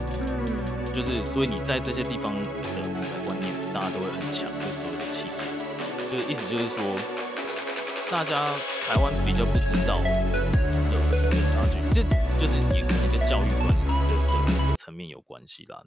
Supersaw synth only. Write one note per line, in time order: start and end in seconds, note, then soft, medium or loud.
0.07 0.16 B3 medium
0.07 0.16 F#4 medium
0.07 0.16 C#5 medium
0.07 0.16 D5 medium
0.07 0.16 A5 loud
0.18 0.25 B3 medium
0.18 0.25 F#4 medium
0.18 0.25 C#5 medium
0.18 0.25 D5 medium
0.18 0.25 A5 medium
0.27 0.35 B3 medium
0.27 0.35 F#4 medium
0.27 0.35 C#5 medium
0.27 0.35 D5 medium
0.27 0.35 A5 loud
0.38 0.55 B3 medium
0.38 0.55 F#4 medium
0.38 0.55 C#5 medium
0.38 0.55 D5 medium
0.38 0.55 B5 loud
0.58 0.75 B3 medium
0.58 0.75 F#4 medium
0.58 0.75 C#5 medium
0.58 0.75 D5 medium
0.58 0.75 A5 medium
0.78 0.84 B3 medium
0.78 0.84 F#4 medium
0.78 0.84 C#5 medium
0.78 0.84 D5 medium
0.78 0.84 A5 loud
0.86 1.04 B3 loud
0.86 1.04 F#4 medium
0.86 1.04 C#5 medium
0.86 1.04 D5 medium
0.86 1.04 C#6 loud
1.06 1.34 C#4 medium
1.06 1.34 G#4 medium
1.06 1.34 B4 medium
1.06 1.34 E5 medium
1.06 1.34 C#6 loud
1.37 1.44 C#4 medium
1.37 1.44 G#4 medium
1.37 1.44 B4 medium
1.37 1.44 E5 medium
1.37 1.44 B5 loud
1.46 1.63 C#4 medium
1.46 1.63 G#4 medium
1.46 1.63 B4 medium
1.46 1.63 E5 medium
1.46 1.63 C#6 loud
1.65 1.74 C#4 medium
1.65 1.74 G#4 medium
1.65 1.74 B4 medium
1.65 1.74 E5 medium
1.65 1.74 C#6 loud
1.76 1.83 C#4 medium
1.76 1.83 G#4 medium
1.76 1.83 B4 medium
1.76 1.83 E5 medium
1.76 1.83 C#6 medium
1.85 1.93 C#4 medium
1.85 1.93 G#4 medium
1.85 1.93 B4 medium
1.85 1.93 E5 medium
1.85 1.93 C#6 loud
1.96 2.03 C#4 medium
1.96 2.03 G#4 medium
1.96 2.03 B4 medium
1.96 2.03 E5 medium
1.96 2.03 C#6 loud
2.05 2.33 C#4 medium
2.05 2.33 G#4 medium
2.05 2.33 B4 medium
2.05 2.33 E5 medium
2.05 2.33 C#6 loud
2.35 2.53 C#4 medium
2.35 2.53 G#4 medium
2.35 2.53 B4 medium
2.35 2.53 E5 medium
2.35 2.53 C#6 loud
2.55 2.62 C#4 medium
2.55 2.62 G#4 medium
2.55 2.62 B4 medium
2.55 2.62 E5 medium
2.55 2.62 C#6 medium
2.64 2.92 F#3 medium
2.64 2.92 C#4 medium
2.64 2.92 A4 medium
2.64 2.92 E5 medium
2.64 2.92 G#5 loud
2.95 3.02 F#3 medium
2.95 3.02 C#4 medium
2.95 3.02 A4 medium
2.95 3.02 E5 medium
2.95 3.02 F#5 loud
3.03 3.21 F#3 medium
3.03 3.21 C#4 medium
3.03 3.21 A4 medium
3.03 3.21 E5 medium
3.03 3.21 G#5 loud
3.23 3.32 F#3 medium
3.23 3.32 C#4 medium
3.23 3.32 A4 medium
3.23 3.32 E5 medium
3.23 3.32 G#5 loud
3.34 3.41 F#3 medium
3.34 3.41 C#4 medium
3.34 3.41 A4 medium
3.34 3.41 E5 medium
3.34 3.41 G#5 medium
3.43 3.51 F#3 medium
3.43 3.51 C#4 medium
3.43 3.51 A4 medium
3.43 3.51 E5 medium
3.43 3.51 G#5 loud
3.54 3.71 F#3 loud
3.54 3.71 C#4 medium
3.54 3.71 A4 medium
3.54 3.71 E5 medium
3.54 3.71 A5 loud
3.74 3.91 F#3 medium
3.74 3.91 C#4 medium
3.74 3.91 A4 medium
3.74 3.91 E5 medium
3.74 3.91 G#5 medium
3.93 4.00 F#3 medium
3.93 4.00 C#4 medium
3.93 4.00 A4 medium
3.93 4.00 E5 medium
3.93 4.00 G#5 loud
4.02 4.19 F#3 loud
4.02 4.19 C#4 medium
4.02 4.19 A4 medium
4.02 4.19 E5 medium
4.02 4.19 B5 loud
4.22 4.50 D3 medium
4.22 4.50 D4 medium
4.22 4.50 C#5 medium
4.22 4.50 E5 medium
4.22 4.50 F#5 loud
4.53 4.60 D3 medium
4.53 4.60 D4 medium
4.53 4.60 C#5 medium
4.53 4.60 E5 medium
4.53 4.60 F#5 loud
4.61 4.79 D3 loud
4.61 4.79 D4 medium
4.61 4.79 C#5 medium
4.61 4.79 E5 medium
4.61 4.79 F#5 loud
4.81 4.89 D3 medium
4.81 4.89 D4 medium
4.81 4.89 C#5 medium
4.81 4.89 E5 medium
4.81 4.89 F#5 loud
4.92 4.99 D3 medium
4.92 4.99 D4 medium
4.92 4.99 C#5 medium
4.92 4.99 E5 medium
4.92 4.99 F#5 medium
5.01 5.09 D3 medium
5.01 5.09 D4 medium
5.01 5.09 C#5 medium
5.01 5.09 E5 medium
5.01 5.09 F#5 loud
5.12 5.29 D3 loud
5.12 5.29 D4 medium
5.12 5.29 C#5 medium
5.12 5.29 E5 medium
5.12 5.29 A5 loud
5.31 5.49 D3 medium
5.31 5.49 D4 medium
5.31 5.49 C#5 medium
5.31 5.49 E5 medium
5.31 5.49 F#5 medium
5.51 5.58 D3 medium
5.51 5.58 D4 medium
5.51 5.58 C#5 medium
5.51 5.58 E5 medium
5.51 5.58 F#5 loud
5.60 5.77 D3 loud
5.60 5.77 D4 medium
5.60 5.77 C#5 medium
5.60 5.77 E5 medium
5.60 5.77 B5 loud
5.80 6.08 B3 medium
5.80 6.08 F#4 medium
5.80 6.08 C#5 medium
5.80 6.08 D5 medium
5.80 6.08 A5 loud
6.10 6.18 B3 medium
6.10 6.18 F#4 medium
6.10 6.18 C#5 medium
6.10 6.18 D5 medium
6.10 6.18 G#5 loud
6.19 6.37 B3 medium
6.19 6.37 F#4 medium
6.19 6.37 C#5 medium
6.19 6.37 D5 medium
6.19 6.37 A5 loud
6.39 6.47 B3 medium
6.39 6.47 F#4 medium
6.39 6.47 C#5 medium
6.39 6.47 D5 medium
6.39 6.47 A5 loud
6.50 6.57 B3 medium
6.50 6.57 F#4 medium
6.50 6.57 C#5 medium
6.50 6.57 D5 medium
6.50 6.57 A5 loud
6.59 6.67 B3 medium
6.59 6.67 F#4 medium
6.59 6.67 C#5 medium
6.59 6.67 D5 medium
6.59 6.67 A5 loud
6.70 6.87 B3 medium
6.70 6.87 F#4 medium
6.70 6.87 C#5 medium
6.70 6.87 D5 medium
6.70 6.87 B5 loud
6.89 7.07 B3 medium
6.89 7.07 F#4 medium
6.89 7.07 C#5 medium
6.89 7.07 D5 medium
6.89 7.07 A5 medium
7.09 7.16 B3 loud
7.09 7.16 F#4 medium
7.09 7.16 C#5 medium
7.09 7.16 D5 medium
7.09 7.16 A5 loud
7.18 7.35 B3 loud
7.18 7.35 F#4 medium
7.18 7.35 C#5 medium
7.18 7.35 D5 medium
7.18 7.35 C#6 loud
7.38 7.66 C#4 medium
7.38 7.66 G#4 medium
7.38 7.66 B4 medium
7.38 7.66 E5 medium
7.38 7.66 C#6 loud
7.68 7.76 C#4 medium
7.68 7.76 G#4 medium
7.68 7.76 B4 medium
7.68 7.76 E5 medium
7.68 7.76 B5 loud
7.77 7.95 C#4 loud
7.77 7.95 G#4 medium
7.77 7.95 B4 medium
7.77 7.95 E5 medium
7.77 7.95 C#6 loud
7.97 8.05 C#4 loud
7.97 8.05 G#4 medium
7.97 8.05 B4 medium
7.97 8.05 E5 medium
7.97 8.05 C#6 loud
8.08 8.15 C#4 medium
8.08 8.15 G#4 medium
8.08 8.15 B4 medium
8.08 8.15 E5 medium
8.08 8.15 C#6 medium
8.17 8.25 C#4 medium
8.17 8.25 G#4 medium
8.17 8.25 B4 medium
8.17 8.25 E5 medium
8.17 8.25 C#6 loud
8.27 8.35 C#4 loud
8.27 8.35 G#4 medium
8.27 8.35 B4 medium
8.27 8.35 E5 medium
8.27 8.35 C#6 loud
8.36 8.64 C#4 medium
8.36 8.64 G#4 medium
8.36 8.64 B4 medium
8.36 8.64 E5 medium
8.36 8.64 C#6 loud
8.67 8.84 C#4 loud
8.67 8.84 G#4 medium
8.67 8.84 B4 medium
8.67 8.84 E5 medium
8.67 8.84 C#6 loud
8.87 8.93 C#4 medium
8.87 8.93 G#4 medium
8.87 8.93 B4 medium
8.87 8.93 E5 medium
8.87 8.93 C#6 medium
8.95 9.24 F#3 medium
8.95 9.24 C#4 medium
8.95 9.24 A4 medium
8.95 9.24 G#5 loud
9.26 9.34 F#3 medium
9.26 9.34 C#4 medium
9.26 9.34 A4 medium
9.26 9.34 E5 medium
9.26 9.34 F#5 loud
9.35 9.53 F#3 medium
9.35 9.53 C#4 medium
9.35 9.53 A4 medium
9.35 9.53 E5 medium
9.35 9.53 G#5 loud
9.55 9.63 C#4 medium
9.55 9.63 A4 medium
9.55 9.63 G#5 loud
9.66 9.72 F#3 medium
9.66 9.72 C#4 medium
9.66 9.72 A4 medium
9.66 9.72 E5 medium
9.66 9.72 G#5 loud
9.74 9.83 F#3 medium
9.74 9.83 C#4 medium
9.74 9.83 A4 medium
9.74 9.83 E5 medium
9.74 9.83 G#5 loud
9.85 10.03 F#3 medium
9.85 10.03 C#4 medium
9.85 10.03 A4 medium
9.85 10.03 E5 medium
9.85 10.03 A5 loud
10.05 10.22 F#3 medium
10.05 10.22 C#4 medium
10.05 10.22 A4 medium
10.05 10.22 E5 medium
10.05 10.22 G#5 medium
10.25 10.32 F#3 medium
10.25 10.32 C#4 medium
10.25 10.32 A4 medium
10.25 10.32 E5 medium
10.25 10.32 G#5 loud
10.34 10.51 F#3 loud
10.34 10.51 C#4 medium
10.34 10.51 A4 loud
10.34 10.51 E5 medium
10.34 10.51 B5 loud
10.53 10.82 D3 medium
10.53 10.82 D4 medium
10.53 10.82 C#5 medium
10.53 10.81 E5 medium
10.53 10.82 F#5 loud
10.84 10.92 D3 medium
10.84 10.92 D4 medium
10.84 10.92 C#5 medium
10.84 10.92 E5 medium
10.84 10.92 F#5 loud
10.93 11.11 D3 loud
10.93 11.11 D4 medium
10.93 11.11 C#5 medium
10.93 11.11 E5 medium
10.93 11.11 F#5 loud
11.13 11.21 D3 medium
11.13 11.21 D4 medium
11.13 11.21 C#5 medium
11.13 11.21 E5 medium
11.13 11.21 F#5 loud
11.23 11.30 D3 medium
11.23 11.30 D4 medium
11.23 11.30 C#5 medium
11.23 11.30 E5 medium
11.23 11.30 F#5 medium
11.32 11.41 D3 medium
11.32 11.41 D4 medium
11.32 11.41 C#5 medium
11.32 11.41 E5 medium
11.32 11.41 F#5 loud
11.43 11.61 D3 medium
11.43 11.60 D4 medium
11.43 11.60 C#5 medium
11.43 11.61 E5 medium
11.43 11.60 A5 loud
11.63 11.80 D3 medium
11.63 11.80 D4 medium
11.63 11.80 C#5 medium
11.63 11.80 E5 medium
11.63 11.80 F#5 medium
11.83 11.90 D3 medium
11.83 11.90 D4 medium
11.83 11.90 C#5 medium
11.83 11.90 E5 medium
11.83 11.90 F#5 loud
11.92 12.09 D3 loud
12.11 12.39 B3 medium
12.11 12.39 F#4 medium
12.11 12.39 C#5 medium
12.11 12.39 D5 medium
12.11 12.39 A5 loud
12.42 12.50 B3 medium
12.42 12.50 F#4 medium
12.42 12.50 C#5 medium
12.42 12.50 D5 medium
12.42 12.50 G#5 loud
12.51 12.69 B3 loud
12.51 12.69 F#4 medium
12.51 12.69 C#5 medium
12.51 12.69 D5 medium
12.51 12.69 A5 loud
12.71 12.79 F#4 medium
12.71 12.79 C#5 medium
12.82 12.88 B3 medium
12.82 12.88 F#4 medium
12.82 12.88 C#5 medium
12.82 12.88 D5 medium
12.82 12.88 A5 loud
12.90 12.99 B3 medium
12.90 12.99 F#4 medium
12.90 12.99 C#5 medium
12.90 12.99 D5 medium
12.90 12.99 A5 loud
13.01 13.18 B3 medium
13.01 13.18 F#4 medium
13.01 13.18 C#5 medium
13.01 13.18 D5 medium
13.01 13.18 B5 loud
13.21 13.38 B3 medium
13.21 13.38 F#4 medium
13.21 13.38 C#5 medium
13.21 13.38 D5 medium
13.21 13.38 A5 medium
13.41 13.47 B3 medium
13.41 13.47 F#4 medium
13.41 13.47 C#5 medium
13.41 13.47 D5 medium
13.41 13.47 A5 loud
13.49 13.67 B3 loud
13.49 13.67 F#4 medium
13.49 13.67 C#5 medium
13.49 13.67 D5 medium
13.49 13.67 C#6 loud
13.69 13.97 C#4 medium
13.69 13.97 G#4 medium
13.69 13.97 B4 medium
13.69 13.97 E5 medium
14.00 14.07 C#4 medium
14.00 14.07 G#4 medium
14.00 14.07 B4 medium
14.00 14.07 E5 medium
14.00 14.07 B5 loud
14.09 14.26 C#4 medium
14.09 14.26 G#4 medium
14.09 14.26 B4 medium
14.09 14.26 E5 medium
14.09 14.26 C#6 loud
14.29 14.37 C#4 loud
14.29 14.37 G#4 medium
14.29 14.37 B4 medium
14.29 14.37 E5 medium
14.29 14.37 C#6 loud
14.39 14.46 C#4 medium
14.39 14.46 G#4 medium
14.39 14.46 B4 medium
14.39 14.46 E5 medium
14.39 14.46 C#6 medium
14.48 14.57 C#4 medium
14.48 14.57 G#4 medium
14.48 14.57 B4 medium
14.48 14.57 E5 medium
14.48 14.57 C#6 loud
14.59 14.66 C#4 medium
14.59 14.66 G#4 medium
14.59 14.66 B4 medium
14.59 14.66 E5 medium
14.59 14.66 C#6 loud
14.68 14.76 C#4 medium
14.68 14.76 G#4 medium
14.68 14.76 B4 medium
14.68 14.76 E5 medium
14.68 14.76 C#6 loud